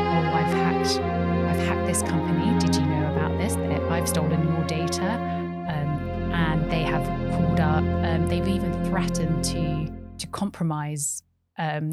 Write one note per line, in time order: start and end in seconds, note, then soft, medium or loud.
0.00 5.33 F2 soft
0.00 0.50 G#4 medium
0.04 1.01 C4 soft
0.04 0.53 F4 soft
0.04 1.00 C5 soft
0.53 1.03 G4 medium
0.53 1.03 G#4 soft
1.02 1.54 A#3 soft
1.02 2.05 F4 medium
1.02 2.06 G4 soft
1.02 2.04 C5 soft
1.55 2.05 G#3 soft
2.05 3.14 C4 soft
2.05 3.14 D#4 soft
2.05 2.58 F4 soft
2.05 3.13 G#4 soft
2.60 3.14 G#4 soft
3.12 4.35 A#3 soft
3.12 4.30 C#4 soft
3.12 4.34 G4 soft
3.12 3.71 A#4 soft
3.71 4.33 C5 soft
4.33 5.38 C#4 soft
4.33 5.63 F4 soft
4.33 5.38 F4 soft
4.33 5.37 C#5 soft
5.64 9.67 F1 soft
5.64 9.66 F2 soft
5.64 9.68 G#3 soft
5.64 9.65 F4 soft
5.64 9.67 F4 soft
5.64 9.68 C5 soft